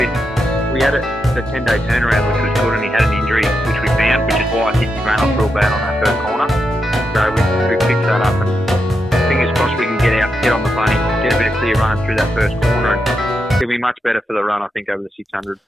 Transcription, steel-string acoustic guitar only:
Already playing: D3 A3 D4 F#4
0.36 A2 E3 A3 C#4 E4
0.59 A3 C#4 E4
0.80 E3 A3 C#4 E4
1.02 A3 C#4 E4
1.46 A3 C#4 E4
1.67 E3 A3 C#4 E4
2.11 G#3 B3 E4 G#4
2.33 B3 E4 G#4
2.55 G#3 B3 E4 G#4
2.77 B3 E4 G#4
3.21 B3 E4 G#4
3.43 G#3 B3 E4 G#4
3.87 A2 E3 A3 C#4 E4
4.08 A3 C#4 E4
4.30 E3 A3 C#4 E4
4.52 A3 C#4 E4
4.95 A3 C#4 E4
5.17 E3 A3 C#4 E4
5.62 D3 A3 D4 F#4
6.05 D3 A3 D4 F#4
6.27 A3 D4 F#4
6.71 A3 D4 F#4
6.93 D3 A3 D4 F#4
7.37 F#2 C#3 F#3 A#3 C#4 F#4
7.80 F#3 A#3 C#4 F#4
8.02 F#3 A#3 C#4 F#4
8.46 F#3 A#3 C#4 F#4
8.68 F#3 A#3 C#4 F#4
9.12 E2 B2 E3 G#3 D4 E4
9.55 E3 G#3 D4 E4
9.77 E3 G#3 D4 E4
10.21 E3 G#3 D4 E4
10.43 E3 G#3 D4 E4
10.86 A2 E3 A3 C#4 E4
11.30 E3 A3 C#4 E4
11.53 A3 C#4 E4
11.96 A3 C#4 E4
12.19 E3 A3 C#4 E4
12.63 B2 F#3 B3 D4 F#4
13.06 F#3 B3 D4 F#4
13.28 B3 D4 F#4

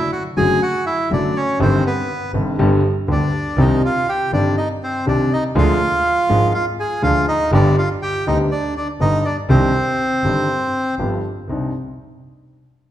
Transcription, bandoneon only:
Already playing: E4 E5
0.12 F#4 F#5
0.37 G#4 G#5
0.63 F#4 F#5
0.86 E4 E5
1.13 D4 D5
1.37 C#4 C#5
1.61 C4 C5
1.86 B3 B4
3.11 D4 D5
3.60 D#4 D#5
3.85 F4 F5
4.09 G4 G5
4.33 D4 D5
4.57 D#4 D#5
4.83 C4 C5
5.08 D4 D5
5.33 D#4 D#5
5.58 F4 F5
6.54 F4 F5
6.80 G#4 G#5
7.03 F4 F5
7.28 D#4 D#5
7.54 D4 D5
7.78 F4 F5
8.02 G4 G5
8.27 D#4 D#5
8.52 D4 D5
8.77 D4 D5
9.01 D#4 D#5
9.25 D4 D5
9.50 C4 C5

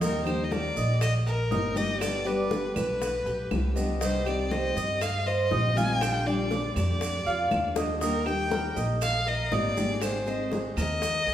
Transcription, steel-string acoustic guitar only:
0.01 D#3 G3 A#3 D#4 G4
0.26 G3 A#3 D#4 G4
0.50 G3 A#3 D#4 G4
1.01 muted steel-string acoustic guitar stroke
1.50 G3 A#3 D#4 G4
1.75 G3 A#3 D#4 G4
2.00 B2 D3 G3 B3 G4
2.25 D3 G3 B3 G4
2.51 D3 G3 B3 G4
3.01 muted steel-string acoustic guitar stroke
3.51 D3 G3 B3 G4
3.76 D3 G3 B3 G4
4.01 C3 D#3 G3 C4 G4
4.25 D#3 G3 C4 G4
4.50 D#3 G3 C4 G4
5.01 muted steel-string acoustic guitar stroke
5.50 D#3 G3 C4 G4
5.75 D#3 G3 C4 G4
6.00 D3 G3 D4 F4
6.25 G3 D4 F4
6.50 D3 G3 D4 F4
7.01 muted steel-string acoustic guitar stroke
7.51 D3 G3 D4 F4
7.75 G3 D4 F4
8.01 D#3 G3 A#3 D#4 G4
8.26 G3 A#3 D#4 G4
8.50 G3 A#3 D#4 G4
9.01 muted steel-string acoustic guitar stroke
9.51 G3 A#3 D#4 G4
9.76 G3 A#3 D#4 G4
10.01 D#3 G#3 C4 G#4
10.26 G#3 C4 G#4
10.51 D#3 G#3 C4 G#4
11.01 muted steel-string acoustic guitar stroke

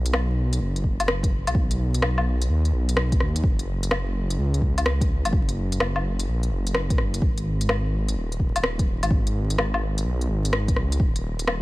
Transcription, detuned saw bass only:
Already playing: B1
0.61 F#1
1.00 F#1
1.47 B1
1.55 B1
2.49 D#2
2.73 B1
3.20 D#2
3.44 F#1
4.38 C#2
4.77 C#2
5.25 F#1
5.33 F#1
6.28 A#1
6.51 F#1
6.90 C#2
6.98 F#1
7.22 G#1
8.16 D#1
8.55 D#1
9.02 G#1
9.11 G#1
10.05 B1
10.29 G#1
10.76 C#2
11.00 D#1

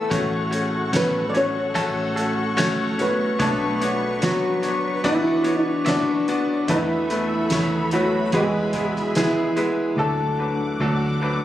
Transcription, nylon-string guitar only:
Already playing: A3 A4
0.55 G#4
0.95 B3 B4
1.30 D5
1.36 C#4 C#5
3.01 B3 B4
3.42 A3 A4
4.23 F#3 F#4
5.05 E3 E4
5.61 D4
5.88 D4 D5
6.69 E3 E4
7.93 F#3 F#4
8.34 G#3 G#4
8.90 F#4
9.17 E4
10.00 A4

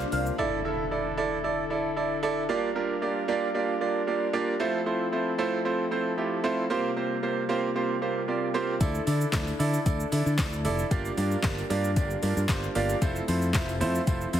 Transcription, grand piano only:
0.12 A#3 F4 G4 C5
0.38 E4 A4 D5
0.65 E4 A4 E5
0.91 E4 A4 D5
1.17 E4 A4 D5
1.44 E4 A4 D5
1.70 E4 A4 D5
1.96 E4 A4 D5
2.23 E4 A4 D5
2.49 A#3 D4 F4 G4 D5
2.75 A#3 D4 F4 G4 A#4
3.02 A#3 D4 F4 G4 D5
3.28 A#3 D4 F4 G4 D5
3.54 A#3 D4 F4 G4 D5
3.81 A#3 D4 F4 G4 D5
4.07 A#3 D4 F4 G4 D5
4.33 A#3 D4 F4 G4 D5
4.60 A3 C4 E4 F4 C5
4.86 A3 C4 E4 F4 C5
5.12 A3 C4 E4 F4 C5
5.38 A3 C4 E4 F4 C5
5.65 A3 C4 E4 F4 C5
5.91 A3 C4 E4 F4 C5
6.17 A3 C4 E4 F4 G4
6.44 A3 C4 E4 F4 C5
6.70 A#3 C4 F4 G4 C5
6.96 A#3 C4 F4 G4 C5
7.23 A#3 C4 F4 G4 C5
7.49 A#3 C4 F4 G4 C5
7.75 A#3 C4 F4 G4 C5
8.02 A#3 C4 F4 G4 C5
8.28 A#3 C4 F4 G4 D5
8.54 A#3 C4 F4 G4 C5
8.80 E4 A4 D5
9.07 E4 A4 D5
9.33 E4 A4 D5
9.59 E4 A4 D5
9.86 E4 A4 D5
10.12 E4 A4 D5
10.38 E4 A4 D5
10.65 E4 A4 D5
10.91 A#3 D4 F4 G4 D5
11.17 A#3 D4 F4 G4 D5
11.44 A#3 D4 F4 G4 D5
11.70 A#3 D4 F4 G4 D5
11.96 A#3 D4 F4 G4 D5
12.22 A#3 D4 F4 G4 D5
12.49 A#3 D4 F4 G4 C5
12.75 A#3 D4 F4 G4 D5
13.01 A3 C4 E4 F4 C5
13.28 A3 C4 E4 F4 C5
13.54 A3 C4 E4 F4 C5
13.80 A3 C4 E4 F4 C5
14.07 A3 C4 E4 F4 C5
14.33 A3 C4 E4 F4 C5

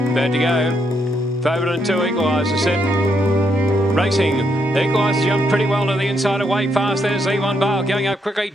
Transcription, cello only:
Already playing: C#4
0.09 D#4
0.30 F#4
0.50 G#4
1.79 G#3
1.99 A#3
2.19 C4
2.42 D#4
2.64 F4
2.86 D#4
3.08 D4
3.50 C4
3.72 A#3
3.92 D4
4.13 D#4
6.00 C4
6.24 C4
6.30 A#3
6.36 C4
6.87 D4
7.08 D#4
7.29 D4
7.73 C4

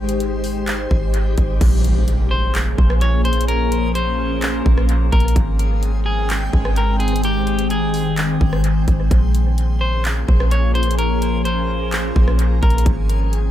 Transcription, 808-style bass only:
Already playing: G#1
0.91 G#1
1.38 G#1
1.61 A#1
2.78 A#1
4.66 A#1
5.13 A#1
5.36 G#1
6.53 G#1
8.41 G#1
8.88 G#1
9.11 A#1
10.28 A#1
12.16 A#1
12.63 A#1
12.86 G#1

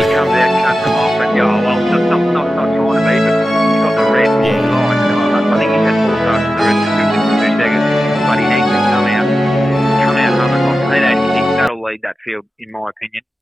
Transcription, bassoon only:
Already playing: A3
0.27 A3
1.33 G#3
2.39 A3
2.92 A3
3.45 A3
4.50 G#3
5.55 A3
6.07 G#3
6.59 G#3
7.11 G#3
7.64 F#3
8.16 F#3
8.68 F#3
9.21 F#3
9.74 F#3
10.27 F3
10.81 F#3

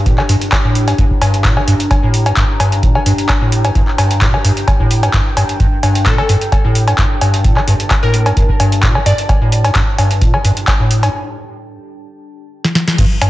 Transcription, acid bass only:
0.06 A#2
0.18 F3
0.29 G2
0.64 A2
0.88 G2
0.98 G2
1.21 G2
1.45 A#2
1.57 F3
1.68 G2
2.03 A2
2.26 G2
2.37 G2
2.60 G2
2.83 A#2
2.95 F3
3.06 G2
3.41 A2
3.65 G2
3.75 G2
3.98 G2
4.21 A#2
4.34 F3
4.45 G2
4.80 A2
5.03 G2
5.14 G2
5.37 G2
5.60 G2
5.83 G2
6.06 A#2
6.18 F3
6.29 G2
6.65 A2
6.88 G2
6.98 G2
7.21 G2
7.45 A#2
7.57 F3
7.68 G2
8.03 A2
8.26 G2
8.37 G2
8.60 G2
8.83 A#2
8.95 F3
9.06 G2
9.41 A2
9.65 G2
9.75 G2
9.98 G2
10.21 A#2
10.34 F3
10.45 G2
10.80 A2
11.03 G2
12.98 G2
13.22 G2

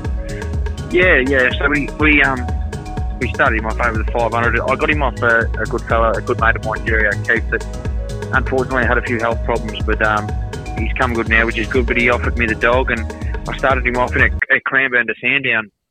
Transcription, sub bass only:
0.05 D#1
0.42 D#2
0.91 D#1
1.27 D#2
1.64 D#1
2.00 D#1
2.37 D#2
2.86 D#1
3.22 D#2
3.59 A#1
3.95 G#1
4.32 G#2
4.81 G#1
5.17 G#2
5.54 G#1
5.90 G#1
6.27 G#2
6.76 G#1
7.12 G#2
7.49 G#1
7.85 G#1
8.22 G#2
8.71 G#1
9.07 G#2
9.44 G#1
9.80 G#1
10.17 G#2
10.66 G#1
11.02 D#2
11.39 G#1
11.75 D#1
12.12 D#2
12.61 D#1
12.97 D#2
13.35 D#1
13.70 D#1
14.07 D#2

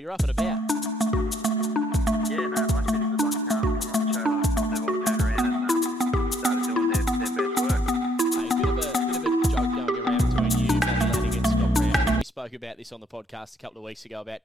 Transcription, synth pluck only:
0.38 A3
0.69 D4
1.01 A3
1.13 F#4
1.44 A3
1.76 D4
2.07 A3
2.38 F#4
2.57 A3
2.88 A3
3.19 D4
3.50 A3
3.63 F#4
3.94 A3
4.25 D4
4.57 A3
4.88 F#4
5.07 A3
5.38 B3
5.69 E4
6.00 B3
6.13 G4
6.45 B3
6.76 E4
7.07 B3
7.39 G4
7.57 B3
7.88 B3
8.19 E4
8.51 B3
8.64 G4
8.95 B3
9.26 E4
9.57 B3
9.88 G4
10.07 B3
10.38 A3
10.69 D4
11.01 A3
11.14 F#4
11.44 A3
11.76 D4
12.07 A3

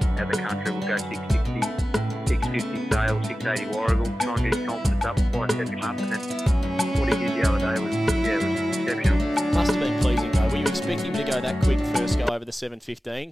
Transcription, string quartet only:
Already playing: D3 F#4 B4
1.30 C#3
1.43 A3
1.63 E4
3.88 B2
4.21 G3
6.46 D3
6.52 A3
6.84 C#5
6.99 F#4

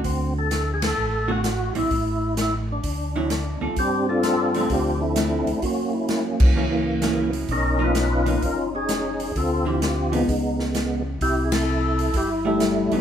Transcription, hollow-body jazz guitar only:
Already playing: D3 A3 C4 F#4
1.28 D3 A3 C4 F#4
1.75 G3 C4 E4
3.16 D3 F#3 C4 E4
3.61 G3 C4 F4 A4
4.55 F3 A3 C4
5.16 F3 A3 C4
6.56 F#3 A#3 E4 G#4
7.02 F#3 A#3 E4 G#4
7.79 F3 A#3 D#4
8.26 F3 A#3 D#4
9.65 D3 F3 C4 E4
10.12 F3 B3 D#4
12.45 G3 A3 E4
12.92 F#3 B3 D#4

